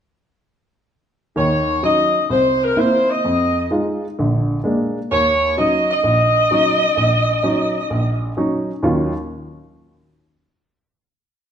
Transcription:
1.36 1.77 D#2 medium
1.36 1.77 D#3 medium
1.36 1.80 C#5 medium
1.83 2.16 F#3 soft
1.83 2.16 C#4 soft
1.83 2.17 D#4 soft
1.83 2.27 D#5 medium
2.30 2.70 C2 medium
2.30 2.62 C5 medium
2.64 2.77 A#4 medium
2.76 3.10 A#3 soft
2.76 3.10 C4 soft
2.76 3.10 E4 medium
2.76 3.09 C5 medium
3.11 3.71 D#5 medium
3.24 3.65 F2 medium
3.71 4.04 G#3 soft
3.71 4.04 D#4 soft
3.71 4.04 F4 soft
4.19 4.58 A#1 medium
4.19 4.58 D3 medium
4.64 4.97 G#3 soft
4.64 4.97 A#3 soft
4.64 4.98 D4 medium
5.11 5.51 D#2 medium
5.11 5.54 C#5 loud
5.57 5.90 F#3 soft
5.57 5.91 C#4 soft
5.57 5.91 D#4 medium
5.57 5.89 D#5 medium
5.91 8.33 D#5 loud
6.03 6.44 A#1 medium
6.51 6.84 F#3 medium
6.51 6.84 C#4 soft
6.51 6.84 D#4 soft
6.97 7.37 A#1 medium
7.43 7.77 F#3 soft
7.43 7.77 C#4 soft
7.43 7.77 D#4 medium
7.90 8.30 A#1 medium
8.37 8.70 F#3 soft
8.37 8.70 C#4 soft
8.37 8.70 D#4 medium
8.83 9.11 D#2 medium
8.83 9.12 D#3 medium
8.83 9.12 F#3 soft
8.83 9.12 C#4 soft
8.83 9.12 F4 medium

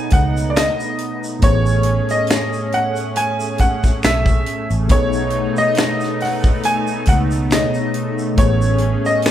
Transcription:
0.00 1.37 B2 medium
0.00 9.31 A3 medium
0.00 1.38 B3 medium
0.00 1.39 B3 medium
0.00 1.38 D#4 medium
0.00 1.39 D#4 loud
0.00 1.39 G#4 medium
0.00 1.40 A4 medium
0.00 1.44 C#5 medium
0.10 0.68 C#2 medium
0.10 0.50 F#5 loud
0.10 kick medium
0.10 closed hi-hat medium
0.10 shaker soft
0.37 closed hi-hat soft
0.37 shaker soft
0.50 0.56 D5 medium
0.56 1.18 D#5 medium
0.56 finger snap medium
0.56 snare loud
0.56 closed hi-hat medium
0.56 shaker medium
0.80 shaker soft
0.98 closed hi-hat medium
1.24 shaker medium
1.39 1.99 A1 loud
1.39 4.84 A2 medium
1.39 4.86 A3 medium
1.39 kick loud
1.39 closed hi-hat medium
1.39 shaker medium
1.43 4.87 B3 medium
1.43 4.87 C#4 medium
1.43 4.87 G#4 medium
1.43 4.88 G#4 medium
1.43 2.12 C#5 loud
1.48 1.52 C5 medium
1.55 4.92 C#5 medium
1.66 shaker soft
1.83 closed hi-hat medium
2.08 2.75 D#5 loud
2.08 closed hi-hat soft
2.08 shaker medium
2.27 finger snap medium
2.27 snare loud
2.27 closed hi-hat medium
2.27 shaker medium
2.53 shaker soft
2.72 3.18 F#5 loud
2.72 closed hi-hat medium
2.96 closed hi-hat soft
2.96 shaker soft
3.16 3.61 G#5 loud
3.16 closed hi-hat medium
3.16 shaker medium
3.40 shaker medium
3.58 4.05 F#5 loud
3.58 kick medium
3.58 closed hi-hat medium
3.58 shaker soft
3.84 kick medium
3.84 snare soft
3.84 shaker medium
4.03 4.40 B1 loud
4.03 4.66 E5 medium
4.03 finger snap medium
4.03 snare loud
4.03 closed hi-hat medium
4.03 shaker medium
4.26 kick loud
4.26 shaker soft
4.46 closed hi-hat medium
4.70 4.90 A1 medium
4.70 closed hi-hat soft
4.70 shaker medium
4.87 5.46 B1 loud
4.87 7.45 B2 medium
4.87 7.46 B3 medium
4.87 8.34 B3 medium
4.87 8.34 D#4 medium
4.87 7.47 D#4 medium
4.87 kick loud
4.87 closed hi-hat medium
4.87 shaker medium
4.92 7.48 G#4 medium
4.92 7.49 A4 medium
4.92 5.59 C#5 loud
4.96 5.00 B4 medium
5.03 7.53 C#5 medium
5.13 shaker soft
5.30 closed hi-hat medium
5.57 6.17 D#5 loud
5.57 shaker medium
5.75 finger snap medium
5.75 snare loud
5.75 closed hi-hat medium
5.75 shaker medium
6.00 snare soft
6.00 shaker soft
6.20 6.66 F#5 medium
6.20 snare soft
6.20 open hi-hat medium
6.43 kick loud
6.43 shaker soft
6.63 7.05 G#5 loud
6.63 closed hi-hat medium
6.63 shaker medium
6.87 shaker medium
7.06 7.64 C#2 medium
7.06 7.18 F#5 loud
7.06 kick medium
7.06 closed hi-hat medium
7.06 shaker soft
7.31 closed hi-hat soft
7.31 shaker medium
7.49 8.37 B2 soft
7.49 8.38 B3 soft
7.49 8.38 D#4 soft
7.49 8.38 G#4 soft
7.49 8.39 A4 soft
7.49 8.14 D#5 medium
7.49 finger snap medium
7.49 snare loud
7.49 closed hi-hat medium
7.49 shaker medium
7.54 7.59 C#5 soft
7.60 8.43 D#5 medium
7.74 shaker soft
7.94 closed hi-hat medium
8.18 shaker medium
8.35 8.94 A1 loud
8.35 9.31 A2 medium
8.35 9.31 A3 medium
8.35 9.31 C#4 medium
8.35 9.07 C#5 medium
8.35 kick loud
8.35 closed hi-hat medium
8.39 9.31 B3 medium
8.39 9.31 G#4 medium
8.39 shaker medium
8.43 8.48 C5 medium
8.50 9.31 C#5 medium
8.62 shaker medium
8.78 closed hi-hat medium
9.05 9.31 D#5 medium
9.05 shaker medium
9.22 finger snap medium
9.22 snare loud
9.22 closed hi-hat medium
9.27 finger snap medium
9.27 shaker medium

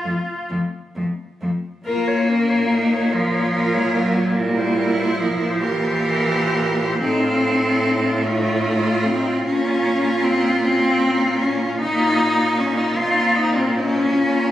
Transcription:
0.00 0.12 A3 soft
0.00 0.48 F4 medium
0.05 0.13 F2 soft
0.05 0.14 F3 soft
0.50 0.58 F2 soft
0.50 0.59 F3 soft
0.50 0.58 A3 soft
0.95 1.04 F2 soft
0.95 1.05 F3 soft
0.95 1.03 A3 soft
1.41 1.50 F2 soft
1.41 1.50 F3 soft
1.41 1.49 A3 soft
1.85 7.02 A#2 medium
1.85 3.16 A#3 loud
1.85 2.30 F4 medium
1.85 2.09 A#4 medium
2.08 2.30 C#5 medium
2.28 2.74 C#4 medium
2.28 2.51 A#4 medium
2.49 2.71 C#5 medium
2.72 3.16 D#4 medium
2.72 2.95 A#4 medium
2.93 3.14 C#5 medium
3.13 3.76 F3 loud
3.13 4.37 F4 medium
3.13 3.35 A#4 medium
3.34 3.54 C#5 medium
3.55 3.75 A#4 medium
3.73 3.94 G#3 medium
3.73 3.96 C#5 medium
3.93 4.37 F#3 medium
3.93 4.17 A#4 medium
4.15 4.35 C#5 medium
4.35 5.20 G3 loud
4.35 5.60 E4 medium
4.35 4.59 A#4 medium
4.58 4.79 C5 medium
4.78 5.00 A#4 medium
4.99 5.19 C5 medium
5.18 5.62 F3 medium
5.18 5.43 A#4 medium
5.42 5.64 C5 medium
5.60 7.00 E3 loud
5.60 6.97 G4 medium
5.60 5.85 A#4 medium
5.84 6.07 C5 medium
6.07 6.33 A#4 medium
6.32 6.57 C5 medium
6.55 6.80 A#4 medium
6.79 7.01 C5 medium
7.00 9.44 A2 medium
7.00 8.25 C4 loud
7.00 7.25 D#4 medium
7.00 8.25 A4 medium
7.23 7.46 F4 medium
7.45 7.67 D#4 medium
7.66 7.84 F4 medium
7.85 8.05 D#4 medium
8.04 8.27 F4 medium
8.23 9.06 A3 loud
8.23 8.46 D#4 medium
8.23 9.44 F4 medium
8.45 8.65 F4 medium
8.65 8.89 D#4 medium
8.87 9.07 F4 medium
9.04 9.46 C4 loud
9.04 9.28 D#4 medium
9.27 9.46 F4 medium
9.44 11.76 A#2 medium
9.44 10.25 C#4 loud
9.44 9.67 C#4 medium
9.44 11.76 F4 loud
9.66 9.87 F4 medium
9.85 10.07 C#4 medium
10.05 10.24 F4 medium
10.24 10.63 C4 loud
10.24 10.47 C#4 medium
10.46 10.65 F4 medium
10.64 11.43 C4 loud
10.64 10.86 C#4 medium
10.84 11.03 F4 medium
11.04 11.24 C#4 medium
11.23 11.44 F4 medium
11.41 11.80 C#4 loud
11.41 11.63 C#4 medium
11.62 11.80 F4 medium
11.80 12.83 A#2 medium
11.80 12.60 D#4 loud
11.80 12.95 D#4 medium
11.80 12.01 D#4 medium
12.00 12.21 F4 medium
12.20 12.39 D#4 medium
12.37 12.56 F4 medium
12.56 12.79 C#4 loud
12.56 12.77 D#4 medium
12.76 12.98 D#4 medium
12.76 12.96 F4 medium
12.95 13.99 A#2 medium
12.95 14.13 C4 medium
12.95 13.19 D#4 medium
12.95 13.37 F4 loud
13.17 13.36 F4 medium
13.36 13.57 D#4 loud
13.36 13.57 D#4 medium
13.55 13.75 C4 medium
13.55 13.77 F4 medium
13.74 14.51 C#4 loud
13.74 13.95 D#4 medium
13.93 14.10 F4 medium
14.11 14.51 A#2 medium
14.11 14.32 C#4 medium
14.11 14.51 F4 medium
14.31 14.51 F4 medium

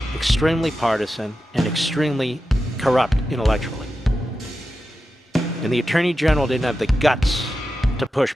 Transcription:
0.30 kick medium
0.63 open hi-hat medium
1.57 snare loud
1.57 open hi-hat medium
2.51 kick medium
2.51 open hi-hat medium
2.83 snare soft
3.12 kick medium
3.45 kick loud
3.45 open hi-hat medium
4.06 kick medium
4.40 open hi-hat medium
5.34 snare loud
5.34 open hi-hat medium
6.28 kick medium
6.28 open hi-hat medium
6.60 snare soft
6.89 kick loud
7.22 kick loud
7.22 crash loud
7.84 kick medium

